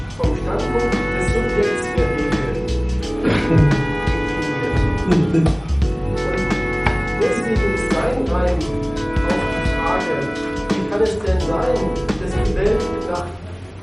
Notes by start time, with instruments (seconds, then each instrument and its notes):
Already playing: string section A3 F#5 D6
0.10 closed hi-hat
0.23 sub bass F#1, vibraphone F#3 E4 F#4 A4 B4, string section A3 G#5 B5 E6, horn section B3 C#4 F#4, kick, closed hi-hat
0.59 muted trumpet A4, closed hi-hat, tambourine
0.79 closed hi-hat
0.93 snare, clap, closed hi-hat
1.27 vibraphone F#3 E4 F#4 A4 B4, kick, closed hi-hat, tambourine
1.49 closed hi-hat
1.63 muted trumpet G#4, closed hi-hat
1.83 muted trumpet F#4, closed hi-hat
1.97 muted trumpet A4, kick, closed hi-hat, tambourine
2.18 sub bass E1, vibraphone F#3 E4 F#4 A4 B4, closed hi-hat
2.33 sub bass F#1, snare, clap, closed hi-hat
2.55 closed hi-hat
2.67 sub bass B1, vibraphone F#3 E4 G#4 A4 B4, closed hi-hat, tambourine
2.89 closed hi-hat
3.01 sub bass E1, horn section B3 D4 G#4, vibraphone D4 E4 A4, string section F#5 D6, closed hi-hat
3.37 muted trumpet B4, closed hi-hat, tambourine
3.58 vibraphone D4 E4 A4, kick, closed hi-hat
3.72 snare, clap, closed hi-hat
4.06 kick, closed hi-hat, tambourine
4.28 closed hi-hat
4.42 closed hi-hat
4.63 closed hi-hat
4.77 vibraphone D4 E4 A4, kick, closed hi-hat, tambourine
4.98 sub bass E1, closed hi-hat
5.12 snare, clap, closed hi-hat
5.34 closed hi-hat
5.47 kick, closed hi-hat, tambourine
5.68 sub bass C#2, closed hi-hat
5.81 sub bass F#1, vibraphone F#3 E4 F#4 A4 B4, string section A3 G#5 B5 E6, horn section B3 C#4 F#4, kick, closed hi-hat
6.16 muted trumpet A4, closed hi-hat, tambourine
6.37 closed hi-hat
6.51 snare, clap, closed hi-hat
6.73 closed hi-hat
6.86 vibraphone F#3 F#4 A4, kick, closed hi-hat, tambourine
7.07 closed hi-hat
7.21 muted trumpet G#4, closed hi-hat
7.42 muted trumpet F#4
7.56 muted trumpet A4, kick, closed hi-hat, tambourine
7.76 sub bass E1, vibraphone F#3 E4 F#4 A4 B4, closed hi-hat
7.91 sub bass F#1, snare, clap, closed hi-hat
8.13 closed hi-hat
8.25 sub bass B1, vibraphone F#3 E4 G#4 A4 B4, closed hi-hat, tambourine
8.47 closed hi-hat
8.58 sub bass E1, horn section A3 B3 E4, vibraphone D4 E4 A4, closed hi-hat
8.63 string section F#5 D6
8.83 closed hi-hat
8.96 muted trumpet B4, closed hi-hat, tambourine
9.16 vibraphone D4 E4 A4, kick, closed hi-hat
9.30 snare, clap, closed hi-hat
9.52 closed hi-hat
9.65 kick, closed hi-hat, tambourine
9.86 closed hi-hat
10.00 closed hi-hat
10.21 closed hi-hat
10.35 vibraphone D4 E4 A4, closed hi-hat, tambourine
10.56 sub bass E1, closed hi-hat
10.70 snare, clap, closed hi-hat
10.92 closed hi-hat
11.05 closed hi-hat, tambourine
11.26 sub bass C#2, closed hi-hat
11.40 sub bass F#1, vibraphone F#3 E4 G#4 A4 B4, horn section B3 C#4 E4, closed hi-hat
11.62 closed hi-hat
11.76 closed hi-hat
11.96 closed hi-hat
12.09 snare, clap, closed hi-hat
12.31 horn section B3 C#4 F#4, closed hi-hat
12.44 vibraphone F#3 E4 G#4 A4 B4, closed hi-hat
12.65 horn section B3 C#4 E4, closed hi-hat
12.80 closed hi-hat
13.01 closed hi-hat
13.15 closed hi-hat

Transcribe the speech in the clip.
vom Standpunkt des Subjekts der Regeln definiert. Und deswegen ist sein Reim auf die Frage, wie kann es denn sein, dass die Welt nach